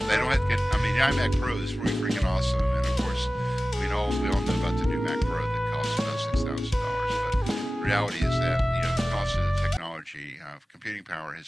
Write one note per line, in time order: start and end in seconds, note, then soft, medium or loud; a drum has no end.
0.00 0.30 F#1 loud
0.00 0.37 A4 medium
0.34 0.63 F#1 medium
0.34 1.85 B4 medium
0.34 kick medium
0.58 ride medium
0.72 1.01 E1 medium
0.72 kick medium
0.72 ride medium
1.07 1.38 F#1 medium
1.07 1.81 B3 medium
1.07 1.83 D4 medium
1.07 1.84 F#4 medium
1.07 1.85 G#4 medium
1.07 snare soft
1.32 kick medium
1.32 ride medium
1.47 1.75 G#1 medium
1.83 2.13 A1 medium
1.83 2.12 B3 medium
1.83 2.13 D4 medium
1.83 2.14 F#4 medium
1.83 2.14 G#4 medium
1.83 snare medium
2.09 snare medium
2.17 2.24 D5 medium
2.22 3.30 B1 loud
2.22 2.99 C#5 medium
2.22 kick loud
2.22 ride medium
2.59 kick medium
2.84 snare soft
2.84 ride medium
2.97 3.75 B4 medium
2.97 snare loud
2.97 hi-hat pedal soft
2.97 ride medium
3.35 4.29 B1 medium
3.58 ride medium
3.72 4.49 G#4 medium
3.72 ride medium
4.07 5.17 A3 medium
4.07 5.15 C4 medium
4.07 5.16 D4 medium
4.07 5.16 F4 medium
4.07 snare soft
4.32 4.44 A1 medium
4.32 kick medium
4.32 snare soft
4.32 ride medium
4.46 4.75 A#1 medium
4.46 4.88 A4 medium
4.46 snare loud
4.46 hi-hat pedal soft
4.46 ride medium
4.82 5.02 A1 medium
4.82 5.30 B3 medium
4.82 5.31 C#4 medium
4.82 5.31 E4 medium
4.82 5.32 G#4 medium
4.82 5.26 A#4 medium
4.82 kick medium
5.08 ride soft
5.22 6.30 A1 loud
5.22 6.00 B4 loud
5.22 kick loud
5.22 ride medium
5.83 snare soft
5.83 ride medium
5.97 6.48 C#5 medium
5.97 snare loud
5.97 hi-hat pedal soft
5.97 ride medium
6.32 7.29 A1 medium
6.32 6.62 B3 medium
6.32 6.63 C#4 medium
6.32 6.64 E4 medium
6.32 6.64 G#4 medium
6.32 kick medium
6.57 ride medium
6.72 7.44 B4 medium
6.72 kick medium
6.72 ride medium
7.10 snare soft
7.32 7.44 G#1 medium
7.32 kick medium
7.32 ride medium
7.42 8.02 B3 medium
7.42 7.49 G4 medium
7.42 hi-hat pedal soft
7.42 ride medium
7.46 8.03 C#4 medium
7.46 8.03 E4 medium
7.46 8.08 G#4 medium
7.46 8.04 G#4 medium
7.46 snare medium
7.84 8.02 A1 medium
8.08 snare soft
8.08 ride soft
8.20 9.30 E1 loud
8.20 8.50 B3 medium
8.20 8.50 D4 medium
8.20 8.51 F#4 medium
8.20 8.52 G#4 medium
8.20 8.99 E5 loud
8.20 kick loud
8.20 ride medium
8.59 kick medium
8.83 snare soft
8.83 ride medium
8.97 9.75 D5 medium
8.97 snare loud
8.97 hi-hat pedal soft
8.97 ride medium
9.34 9.77 F#1 medium
9.57 ride soft
9.72 9.77 F#5 loud
9.72 ride medium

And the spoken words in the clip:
They don't have to get. I mean, the iMac Pro is really freaking awesome, and of course, we know we all know about the new Mac Pro that costs about six thousand dollars. But the reality is that you know the cost of the technology, uh, computing power has